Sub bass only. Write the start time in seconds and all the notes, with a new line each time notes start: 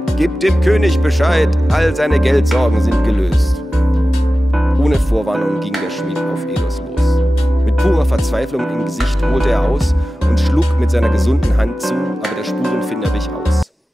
0.48 D2
1.70 F#2
2.10 D2
2.91 A1
3.32 C2
3.73 C2
4.94 G1
6.97 C2
8.99 G1
9.40 G1
9.81 D2
10.21 D2
11.43 A1
13.46 D2